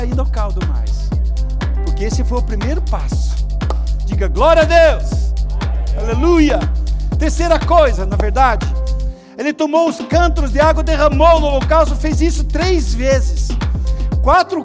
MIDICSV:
0, 0, Header, 1, 3, 480
1, 0, Start_track
1, 0, Tempo, 500000
1, 114, Time_signature, 4, 2, 24, 8
1, 13764, End_track
2, 0, Start_track
2, 0, Title_t, "Sub bass"
2, 0, Program_c, 0, 38
2, 354, Note_on_c, 0, 31, 99
2, 558, Note_off_c, 0, 31, 0
2, 834, Note_on_c, 0, 31, 88
2, 1038, Note_off_c, 0, 31, 0
2, 1314, Note_on_c, 0, 31, 84
2, 1518, Note_off_c, 0, 31, 0
2, 1794, Note_on_c, 0, 31, 92
2, 1998, Note_off_c, 0, 31, 0
2, 2274, Note_on_c, 0, 31, 91
2, 2478, Note_off_c, 0, 31, 0
2, 2754, Note_on_c, 0, 31, 89
2, 2958, Note_off_c, 0, 31, 0
2, 3234, Note_on_c, 0, 31, 82
2, 3438, Note_off_c, 0, 31, 0
2, 3714, Note_on_c, 0, 31, 85
2, 3918, Note_off_c, 0, 31, 0
2, 4195, Note_on_c, 0, 31, 100
2, 4398, Note_off_c, 0, 31, 0
2, 4675, Note_on_c, 0, 31, 90
2, 4879, Note_off_c, 0, 31, 0
2, 5155, Note_on_c, 0, 31, 89
2, 5358, Note_off_c, 0, 31, 0
2, 5635, Note_on_c, 0, 31, 93
2, 5839, Note_off_c, 0, 31, 0
2, 6115, Note_on_c, 0, 31, 97
2, 6318, Note_off_c, 0, 31, 0
2, 6595, Note_on_c, 0, 31, 95
2, 6798, Note_off_c, 0, 31, 0
2, 7075, Note_on_c, 0, 31, 83
2, 7279, Note_off_c, 0, 31, 0
2, 7554, Note_on_c, 0, 31, 89
2, 7758, Note_off_c, 0, 31, 0
2, 8034, Note_on_c, 0, 31, 96
2, 8238, Note_off_c, 0, 31, 0
2, 8514, Note_on_c, 0, 31, 90
2, 8718, Note_off_c, 0, 31, 0
2, 9954, Note_on_c, 0, 31, 98
2, 10158, Note_off_c, 0, 31, 0
2, 10434, Note_on_c, 0, 31, 87
2, 10638, Note_off_c, 0, 31, 0
2, 10915, Note_on_c, 0, 31, 89
2, 11118, Note_off_c, 0, 31, 0
2, 11394, Note_on_c, 0, 31, 89
2, 11598, Note_off_c, 0, 31, 0
2, 11875, Note_on_c, 0, 31, 99
2, 12078, Note_off_c, 0, 31, 0
2, 12355, Note_on_c, 0, 31, 87
2, 12558, Note_off_c, 0, 31, 0
2, 12834, Note_on_c, 0, 31, 93
2, 13038, Note_off_c, 0, 31, 0
2, 13314, Note_on_c, 0, 31, 93
2, 13518, Note_off_c, 0, 31, 0
2, 13764, End_track
3, 0, Start_track
3, 0, Title_t, "Drums"
3, 6, Note_on_c, 9, 82, 31
3, 102, Note_off_c, 9, 82, 0
3, 114, Note_on_c, 9, 36, 114
3, 115, Note_on_c, 9, 42, 47
3, 122, Note_on_c, 9, 82, 43
3, 210, Note_off_c, 9, 36, 0
3, 211, Note_off_c, 9, 42, 0
3, 218, Note_off_c, 9, 82, 0
3, 238, Note_on_c, 9, 42, 24
3, 246, Note_on_c, 9, 82, 28
3, 334, Note_off_c, 9, 42, 0
3, 342, Note_off_c, 9, 82, 0
3, 354, Note_on_c, 9, 46, 101
3, 362, Note_on_c, 9, 82, 66
3, 450, Note_off_c, 9, 46, 0
3, 458, Note_off_c, 9, 82, 0
3, 478, Note_on_c, 9, 42, 48
3, 486, Note_on_c, 9, 82, 31
3, 574, Note_off_c, 9, 42, 0
3, 582, Note_off_c, 9, 82, 0
3, 593, Note_on_c, 9, 39, 114
3, 594, Note_on_c, 9, 36, 113
3, 594, Note_on_c, 9, 42, 48
3, 602, Note_on_c, 9, 82, 42
3, 689, Note_off_c, 9, 39, 0
3, 690, Note_off_c, 9, 36, 0
3, 690, Note_off_c, 9, 42, 0
3, 698, Note_off_c, 9, 82, 0
3, 718, Note_on_c, 9, 42, 24
3, 726, Note_on_c, 9, 82, 28
3, 814, Note_off_c, 9, 42, 0
3, 822, Note_off_c, 9, 82, 0
3, 834, Note_on_c, 9, 46, 93
3, 842, Note_on_c, 9, 82, 73
3, 930, Note_off_c, 9, 46, 0
3, 938, Note_off_c, 9, 82, 0
3, 958, Note_on_c, 9, 42, 47
3, 965, Note_on_c, 9, 82, 32
3, 1054, Note_off_c, 9, 42, 0
3, 1061, Note_off_c, 9, 82, 0
3, 1074, Note_on_c, 9, 36, 120
3, 1074, Note_on_c, 9, 42, 46
3, 1082, Note_on_c, 9, 82, 40
3, 1170, Note_off_c, 9, 36, 0
3, 1170, Note_off_c, 9, 42, 0
3, 1178, Note_off_c, 9, 82, 0
3, 1198, Note_on_c, 9, 42, 24
3, 1205, Note_on_c, 9, 82, 29
3, 1294, Note_off_c, 9, 42, 0
3, 1301, Note_off_c, 9, 82, 0
3, 1314, Note_on_c, 9, 46, 101
3, 1321, Note_on_c, 9, 82, 71
3, 1410, Note_off_c, 9, 46, 0
3, 1417, Note_off_c, 9, 82, 0
3, 1438, Note_on_c, 9, 42, 49
3, 1446, Note_on_c, 9, 82, 32
3, 1534, Note_off_c, 9, 42, 0
3, 1542, Note_off_c, 9, 82, 0
3, 1552, Note_on_c, 9, 39, 107
3, 1554, Note_on_c, 9, 36, 117
3, 1554, Note_on_c, 9, 42, 46
3, 1562, Note_on_c, 9, 82, 38
3, 1648, Note_off_c, 9, 39, 0
3, 1650, Note_off_c, 9, 36, 0
3, 1650, Note_off_c, 9, 42, 0
3, 1658, Note_off_c, 9, 82, 0
3, 1678, Note_on_c, 9, 42, 24
3, 1774, Note_off_c, 9, 42, 0
3, 1794, Note_on_c, 9, 46, 92
3, 1802, Note_on_c, 9, 82, 74
3, 1890, Note_off_c, 9, 46, 0
3, 1898, Note_off_c, 9, 82, 0
3, 1918, Note_on_c, 9, 42, 49
3, 1926, Note_on_c, 9, 82, 31
3, 2014, Note_off_c, 9, 42, 0
3, 2022, Note_off_c, 9, 82, 0
3, 2034, Note_on_c, 9, 36, 112
3, 2034, Note_on_c, 9, 42, 48
3, 2042, Note_on_c, 9, 82, 41
3, 2130, Note_off_c, 9, 36, 0
3, 2130, Note_off_c, 9, 42, 0
3, 2138, Note_off_c, 9, 82, 0
3, 2158, Note_on_c, 9, 42, 24
3, 2254, Note_off_c, 9, 42, 0
3, 2274, Note_on_c, 9, 46, 98
3, 2282, Note_on_c, 9, 82, 75
3, 2370, Note_off_c, 9, 46, 0
3, 2378, Note_off_c, 9, 82, 0
3, 2398, Note_on_c, 9, 42, 48
3, 2405, Note_on_c, 9, 82, 33
3, 2494, Note_off_c, 9, 42, 0
3, 2501, Note_off_c, 9, 82, 0
3, 2513, Note_on_c, 9, 39, 105
3, 2514, Note_on_c, 9, 36, 109
3, 2514, Note_on_c, 9, 42, 47
3, 2522, Note_on_c, 9, 82, 40
3, 2609, Note_off_c, 9, 39, 0
3, 2610, Note_off_c, 9, 36, 0
3, 2610, Note_off_c, 9, 42, 0
3, 2618, Note_off_c, 9, 82, 0
3, 2638, Note_on_c, 9, 42, 25
3, 2646, Note_on_c, 9, 82, 29
3, 2734, Note_off_c, 9, 42, 0
3, 2742, Note_off_c, 9, 82, 0
3, 2754, Note_on_c, 9, 46, 90
3, 2762, Note_on_c, 9, 82, 77
3, 2850, Note_off_c, 9, 46, 0
3, 2858, Note_off_c, 9, 82, 0
3, 2878, Note_on_c, 9, 42, 47
3, 2885, Note_on_c, 9, 82, 33
3, 2974, Note_off_c, 9, 42, 0
3, 2981, Note_off_c, 9, 82, 0
3, 2994, Note_on_c, 9, 36, 115
3, 2994, Note_on_c, 9, 42, 48
3, 3002, Note_on_c, 9, 82, 41
3, 3090, Note_off_c, 9, 36, 0
3, 3090, Note_off_c, 9, 42, 0
3, 3098, Note_off_c, 9, 82, 0
3, 3118, Note_on_c, 9, 42, 24
3, 3214, Note_off_c, 9, 42, 0
3, 3234, Note_on_c, 9, 46, 95
3, 3242, Note_on_c, 9, 82, 74
3, 3330, Note_off_c, 9, 46, 0
3, 3338, Note_off_c, 9, 82, 0
3, 3358, Note_on_c, 9, 42, 50
3, 3366, Note_on_c, 9, 82, 33
3, 3454, Note_off_c, 9, 42, 0
3, 3462, Note_off_c, 9, 82, 0
3, 3473, Note_on_c, 9, 39, 104
3, 3474, Note_on_c, 9, 36, 111
3, 3475, Note_on_c, 9, 42, 46
3, 3482, Note_on_c, 9, 82, 43
3, 3569, Note_off_c, 9, 39, 0
3, 3570, Note_off_c, 9, 36, 0
3, 3571, Note_off_c, 9, 42, 0
3, 3578, Note_off_c, 9, 82, 0
3, 3599, Note_on_c, 9, 42, 23
3, 3695, Note_off_c, 9, 42, 0
3, 3715, Note_on_c, 9, 46, 90
3, 3722, Note_on_c, 9, 82, 75
3, 3811, Note_off_c, 9, 46, 0
3, 3818, Note_off_c, 9, 82, 0
3, 3839, Note_on_c, 9, 42, 49
3, 3846, Note_on_c, 9, 82, 34
3, 3935, Note_off_c, 9, 42, 0
3, 3942, Note_off_c, 9, 82, 0
3, 3954, Note_on_c, 9, 36, 106
3, 3955, Note_on_c, 9, 42, 48
3, 3962, Note_on_c, 9, 82, 45
3, 4050, Note_off_c, 9, 36, 0
3, 4051, Note_off_c, 9, 42, 0
3, 4058, Note_off_c, 9, 82, 0
3, 4078, Note_on_c, 9, 42, 26
3, 4174, Note_off_c, 9, 42, 0
3, 4195, Note_on_c, 9, 46, 92
3, 4202, Note_on_c, 9, 82, 75
3, 4291, Note_off_c, 9, 46, 0
3, 4298, Note_off_c, 9, 82, 0
3, 4318, Note_on_c, 9, 42, 51
3, 4326, Note_on_c, 9, 82, 32
3, 4414, Note_off_c, 9, 42, 0
3, 4422, Note_off_c, 9, 82, 0
3, 4433, Note_on_c, 9, 39, 109
3, 4434, Note_on_c, 9, 36, 109
3, 4435, Note_on_c, 9, 42, 50
3, 4442, Note_on_c, 9, 82, 45
3, 4529, Note_off_c, 9, 39, 0
3, 4530, Note_off_c, 9, 36, 0
3, 4531, Note_off_c, 9, 42, 0
3, 4538, Note_off_c, 9, 82, 0
3, 4559, Note_on_c, 9, 42, 25
3, 4566, Note_on_c, 9, 82, 30
3, 4655, Note_off_c, 9, 42, 0
3, 4662, Note_off_c, 9, 82, 0
3, 4674, Note_on_c, 9, 46, 90
3, 4682, Note_on_c, 9, 82, 82
3, 4770, Note_off_c, 9, 46, 0
3, 4778, Note_off_c, 9, 82, 0
3, 4799, Note_on_c, 9, 42, 52
3, 4806, Note_on_c, 9, 82, 35
3, 4895, Note_off_c, 9, 42, 0
3, 4902, Note_off_c, 9, 82, 0
3, 4915, Note_on_c, 9, 36, 115
3, 4915, Note_on_c, 9, 42, 51
3, 4922, Note_on_c, 9, 82, 42
3, 5011, Note_off_c, 9, 36, 0
3, 5011, Note_off_c, 9, 42, 0
3, 5018, Note_off_c, 9, 82, 0
3, 5038, Note_on_c, 9, 42, 25
3, 5134, Note_off_c, 9, 42, 0
3, 5155, Note_on_c, 9, 46, 97
3, 5162, Note_on_c, 9, 82, 76
3, 5251, Note_off_c, 9, 46, 0
3, 5258, Note_off_c, 9, 82, 0
3, 5278, Note_on_c, 9, 42, 52
3, 5286, Note_on_c, 9, 82, 33
3, 5374, Note_off_c, 9, 42, 0
3, 5382, Note_off_c, 9, 82, 0
3, 5393, Note_on_c, 9, 39, 100
3, 5395, Note_on_c, 9, 36, 108
3, 5395, Note_on_c, 9, 42, 50
3, 5402, Note_on_c, 9, 82, 43
3, 5489, Note_off_c, 9, 39, 0
3, 5491, Note_off_c, 9, 36, 0
3, 5491, Note_off_c, 9, 42, 0
3, 5498, Note_off_c, 9, 82, 0
3, 5518, Note_on_c, 9, 42, 26
3, 5614, Note_off_c, 9, 42, 0
3, 5635, Note_on_c, 9, 46, 84
3, 5642, Note_on_c, 9, 82, 76
3, 5731, Note_off_c, 9, 46, 0
3, 5738, Note_off_c, 9, 82, 0
3, 5759, Note_on_c, 9, 42, 49
3, 5767, Note_on_c, 9, 82, 34
3, 5855, Note_off_c, 9, 42, 0
3, 5863, Note_off_c, 9, 82, 0
3, 5875, Note_on_c, 9, 36, 102
3, 5875, Note_on_c, 9, 42, 52
3, 5882, Note_on_c, 9, 82, 46
3, 5971, Note_off_c, 9, 36, 0
3, 5971, Note_off_c, 9, 42, 0
3, 5978, Note_off_c, 9, 82, 0
3, 5999, Note_on_c, 9, 42, 25
3, 6095, Note_off_c, 9, 42, 0
3, 6115, Note_on_c, 9, 46, 94
3, 6123, Note_on_c, 9, 82, 76
3, 6211, Note_off_c, 9, 46, 0
3, 6219, Note_off_c, 9, 82, 0
3, 6239, Note_on_c, 9, 42, 52
3, 6246, Note_on_c, 9, 82, 35
3, 6335, Note_off_c, 9, 42, 0
3, 6342, Note_off_c, 9, 82, 0
3, 6353, Note_on_c, 9, 39, 110
3, 6355, Note_on_c, 9, 36, 112
3, 6355, Note_on_c, 9, 42, 51
3, 6362, Note_on_c, 9, 82, 45
3, 6449, Note_off_c, 9, 39, 0
3, 6451, Note_off_c, 9, 36, 0
3, 6451, Note_off_c, 9, 42, 0
3, 6458, Note_off_c, 9, 82, 0
3, 6479, Note_on_c, 9, 42, 27
3, 6486, Note_on_c, 9, 82, 33
3, 6575, Note_off_c, 9, 42, 0
3, 6582, Note_off_c, 9, 82, 0
3, 6595, Note_on_c, 9, 46, 90
3, 6602, Note_on_c, 9, 82, 86
3, 6691, Note_off_c, 9, 46, 0
3, 6698, Note_off_c, 9, 82, 0
3, 6718, Note_on_c, 9, 42, 55
3, 6726, Note_on_c, 9, 82, 35
3, 6814, Note_off_c, 9, 42, 0
3, 6822, Note_off_c, 9, 82, 0
3, 6835, Note_on_c, 9, 36, 108
3, 6835, Note_on_c, 9, 42, 51
3, 6842, Note_on_c, 9, 82, 46
3, 6931, Note_off_c, 9, 36, 0
3, 6931, Note_off_c, 9, 42, 0
3, 6938, Note_off_c, 9, 82, 0
3, 6959, Note_on_c, 9, 42, 26
3, 7055, Note_off_c, 9, 42, 0
3, 7075, Note_on_c, 9, 46, 100
3, 7082, Note_on_c, 9, 82, 78
3, 7171, Note_off_c, 9, 46, 0
3, 7178, Note_off_c, 9, 82, 0
3, 7198, Note_on_c, 9, 42, 53
3, 7206, Note_on_c, 9, 82, 34
3, 7294, Note_off_c, 9, 42, 0
3, 7302, Note_off_c, 9, 82, 0
3, 7313, Note_on_c, 9, 39, 103
3, 7315, Note_on_c, 9, 36, 111
3, 7315, Note_on_c, 9, 42, 50
3, 7322, Note_on_c, 9, 82, 43
3, 7409, Note_off_c, 9, 39, 0
3, 7411, Note_off_c, 9, 36, 0
3, 7411, Note_off_c, 9, 42, 0
3, 7418, Note_off_c, 9, 82, 0
3, 7438, Note_on_c, 9, 42, 26
3, 7534, Note_off_c, 9, 42, 0
3, 7555, Note_on_c, 9, 46, 86
3, 7562, Note_on_c, 9, 82, 80
3, 7651, Note_off_c, 9, 46, 0
3, 7658, Note_off_c, 9, 82, 0
3, 7679, Note_on_c, 9, 42, 54
3, 7686, Note_on_c, 9, 82, 34
3, 7775, Note_off_c, 9, 42, 0
3, 7782, Note_off_c, 9, 82, 0
3, 7795, Note_on_c, 9, 36, 109
3, 7795, Note_on_c, 9, 42, 53
3, 7802, Note_on_c, 9, 82, 45
3, 7891, Note_off_c, 9, 36, 0
3, 7891, Note_off_c, 9, 42, 0
3, 7898, Note_off_c, 9, 82, 0
3, 7919, Note_on_c, 9, 42, 26
3, 8015, Note_off_c, 9, 42, 0
3, 8035, Note_on_c, 9, 46, 97
3, 8042, Note_on_c, 9, 82, 76
3, 8131, Note_off_c, 9, 46, 0
3, 8138, Note_off_c, 9, 82, 0
3, 8159, Note_on_c, 9, 42, 52
3, 8166, Note_on_c, 9, 82, 34
3, 8255, Note_off_c, 9, 42, 0
3, 8262, Note_off_c, 9, 82, 0
3, 8273, Note_on_c, 9, 39, 108
3, 8275, Note_on_c, 9, 36, 106
3, 8275, Note_on_c, 9, 42, 50
3, 8282, Note_on_c, 9, 82, 43
3, 8369, Note_off_c, 9, 39, 0
3, 8371, Note_off_c, 9, 36, 0
3, 8371, Note_off_c, 9, 42, 0
3, 8378, Note_off_c, 9, 82, 0
3, 8398, Note_on_c, 9, 42, 27
3, 8406, Note_on_c, 9, 82, 32
3, 8494, Note_off_c, 9, 42, 0
3, 8502, Note_off_c, 9, 82, 0
3, 8515, Note_on_c, 9, 46, 93
3, 8522, Note_on_c, 9, 82, 82
3, 8611, Note_off_c, 9, 46, 0
3, 8618, Note_off_c, 9, 82, 0
3, 8639, Note_on_c, 9, 42, 58
3, 8646, Note_on_c, 9, 82, 35
3, 8735, Note_off_c, 9, 42, 0
3, 8742, Note_off_c, 9, 82, 0
3, 9358, Note_on_c, 9, 38, 51
3, 9454, Note_off_c, 9, 38, 0
3, 9474, Note_on_c, 9, 38, 78
3, 9570, Note_off_c, 9, 38, 0
3, 9598, Note_on_c, 9, 38, 77
3, 9694, Note_off_c, 9, 38, 0
3, 9714, Note_on_c, 9, 42, 55
3, 9715, Note_on_c, 9, 36, 118
3, 9722, Note_on_c, 9, 82, 44
3, 9810, Note_off_c, 9, 42, 0
3, 9811, Note_off_c, 9, 36, 0
3, 9818, Note_off_c, 9, 82, 0
3, 9838, Note_on_c, 9, 42, 28
3, 9934, Note_off_c, 9, 42, 0
3, 9955, Note_on_c, 9, 46, 101
3, 9962, Note_on_c, 9, 82, 78
3, 10051, Note_off_c, 9, 46, 0
3, 10058, Note_off_c, 9, 82, 0
3, 10078, Note_on_c, 9, 42, 55
3, 10086, Note_on_c, 9, 82, 33
3, 10174, Note_off_c, 9, 42, 0
3, 10182, Note_off_c, 9, 82, 0
3, 10193, Note_on_c, 9, 39, 116
3, 10194, Note_on_c, 9, 36, 117
3, 10194, Note_on_c, 9, 42, 54
3, 10202, Note_on_c, 9, 82, 41
3, 10289, Note_off_c, 9, 39, 0
3, 10290, Note_off_c, 9, 36, 0
3, 10290, Note_off_c, 9, 42, 0
3, 10298, Note_off_c, 9, 82, 0
3, 10318, Note_on_c, 9, 42, 27
3, 10325, Note_on_c, 9, 82, 30
3, 10414, Note_off_c, 9, 42, 0
3, 10421, Note_off_c, 9, 82, 0
3, 10434, Note_on_c, 9, 46, 97
3, 10442, Note_on_c, 9, 82, 82
3, 10530, Note_off_c, 9, 46, 0
3, 10538, Note_off_c, 9, 82, 0
3, 10558, Note_on_c, 9, 42, 56
3, 10566, Note_on_c, 9, 82, 34
3, 10654, Note_off_c, 9, 42, 0
3, 10662, Note_off_c, 9, 82, 0
3, 10674, Note_on_c, 9, 36, 118
3, 10674, Note_on_c, 9, 42, 55
3, 10682, Note_on_c, 9, 82, 44
3, 10770, Note_off_c, 9, 36, 0
3, 10770, Note_off_c, 9, 42, 0
3, 10778, Note_off_c, 9, 82, 0
3, 10798, Note_on_c, 9, 42, 29
3, 10894, Note_off_c, 9, 42, 0
3, 10915, Note_on_c, 9, 38, 76
3, 10915, Note_on_c, 9, 46, 105
3, 10922, Note_on_c, 9, 82, 74
3, 11011, Note_off_c, 9, 38, 0
3, 11011, Note_off_c, 9, 46, 0
3, 11018, Note_off_c, 9, 82, 0
3, 11038, Note_on_c, 9, 42, 54
3, 11046, Note_on_c, 9, 82, 32
3, 11134, Note_off_c, 9, 42, 0
3, 11142, Note_off_c, 9, 82, 0
3, 11153, Note_on_c, 9, 39, 118
3, 11154, Note_on_c, 9, 36, 122
3, 11154, Note_on_c, 9, 42, 53
3, 11162, Note_on_c, 9, 82, 43
3, 11249, Note_off_c, 9, 39, 0
3, 11250, Note_off_c, 9, 36, 0
3, 11250, Note_off_c, 9, 42, 0
3, 11258, Note_off_c, 9, 82, 0
3, 11278, Note_on_c, 9, 42, 26
3, 11374, Note_off_c, 9, 42, 0
3, 11394, Note_on_c, 9, 38, 59
3, 11394, Note_on_c, 9, 46, 92
3, 11402, Note_on_c, 9, 82, 76
3, 11490, Note_off_c, 9, 38, 0
3, 11490, Note_off_c, 9, 46, 0
3, 11498, Note_off_c, 9, 82, 0
3, 11518, Note_on_c, 9, 42, 55
3, 11526, Note_on_c, 9, 82, 33
3, 11614, Note_off_c, 9, 42, 0
3, 11622, Note_off_c, 9, 82, 0
3, 11634, Note_on_c, 9, 36, 121
3, 11634, Note_on_c, 9, 42, 53
3, 11642, Note_on_c, 9, 82, 44
3, 11730, Note_off_c, 9, 36, 0
3, 11730, Note_off_c, 9, 42, 0
3, 11738, Note_off_c, 9, 82, 0
3, 11758, Note_on_c, 9, 42, 27
3, 11854, Note_off_c, 9, 42, 0
3, 11874, Note_on_c, 9, 46, 102
3, 11882, Note_on_c, 9, 82, 76
3, 11970, Note_off_c, 9, 46, 0
3, 11978, Note_off_c, 9, 82, 0
3, 11998, Note_on_c, 9, 42, 55
3, 12006, Note_on_c, 9, 82, 33
3, 12094, Note_off_c, 9, 42, 0
3, 12102, Note_off_c, 9, 82, 0
3, 12113, Note_on_c, 9, 39, 118
3, 12114, Note_on_c, 9, 36, 119
3, 12115, Note_on_c, 9, 42, 52
3, 12122, Note_on_c, 9, 82, 43
3, 12209, Note_off_c, 9, 39, 0
3, 12210, Note_off_c, 9, 36, 0
3, 12211, Note_off_c, 9, 42, 0
3, 12218, Note_off_c, 9, 82, 0
3, 12239, Note_on_c, 9, 42, 28
3, 12246, Note_on_c, 9, 82, 31
3, 12335, Note_off_c, 9, 42, 0
3, 12342, Note_off_c, 9, 82, 0
3, 12355, Note_on_c, 9, 46, 98
3, 12362, Note_on_c, 9, 82, 81
3, 12451, Note_off_c, 9, 46, 0
3, 12458, Note_off_c, 9, 82, 0
3, 12478, Note_on_c, 9, 42, 55
3, 12486, Note_on_c, 9, 82, 33
3, 12574, Note_off_c, 9, 42, 0
3, 12582, Note_off_c, 9, 82, 0
3, 12594, Note_on_c, 9, 36, 123
3, 12594, Note_on_c, 9, 42, 54
3, 12602, Note_on_c, 9, 82, 39
3, 12690, Note_off_c, 9, 36, 0
3, 12690, Note_off_c, 9, 42, 0
3, 12698, Note_off_c, 9, 82, 0
3, 12718, Note_on_c, 9, 42, 27
3, 12814, Note_off_c, 9, 42, 0
3, 12834, Note_on_c, 9, 46, 105
3, 12842, Note_on_c, 9, 82, 72
3, 12930, Note_off_c, 9, 46, 0
3, 12938, Note_off_c, 9, 82, 0
3, 12958, Note_on_c, 9, 38, 75
3, 12958, Note_on_c, 9, 42, 54
3, 12966, Note_on_c, 9, 82, 32
3, 13054, Note_off_c, 9, 38, 0
3, 13054, Note_off_c, 9, 42, 0
3, 13062, Note_off_c, 9, 82, 0
3, 13073, Note_on_c, 9, 39, 117
3, 13074, Note_on_c, 9, 36, 122
3, 13074, Note_on_c, 9, 42, 51
3, 13082, Note_on_c, 9, 82, 40
3, 13169, Note_off_c, 9, 39, 0
3, 13170, Note_off_c, 9, 36, 0
3, 13170, Note_off_c, 9, 42, 0
3, 13178, Note_off_c, 9, 82, 0
3, 13198, Note_on_c, 9, 36, 65
3, 13199, Note_on_c, 9, 42, 26
3, 13294, Note_off_c, 9, 36, 0
3, 13295, Note_off_c, 9, 42, 0
3, 13314, Note_on_c, 9, 46, 97
3, 13322, Note_on_c, 9, 82, 76
3, 13410, Note_off_c, 9, 46, 0
3, 13418, Note_off_c, 9, 82, 0
3, 13438, Note_on_c, 9, 38, 36
3, 13438, Note_on_c, 9, 42, 54
3, 13446, Note_on_c, 9, 82, 33
3, 13534, Note_off_c, 9, 38, 0
3, 13534, Note_off_c, 9, 42, 0
3, 13542, Note_off_c, 9, 82, 0
3, 13554, Note_on_c, 9, 36, 120
3, 13554, Note_on_c, 9, 42, 50
3, 13562, Note_on_c, 9, 82, 42
3, 13650, Note_off_c, 9, 36, 0
3, 13650, Note_off_c, 9, 42, 0
3, 13658, Note_off_c, 9, 82, 0
3, 13678, Note_on_c, 9, 42, 25
3, 13764, Note_off_c, 9, 42, 0
3, 13764, End_track
0, 0, End_of_file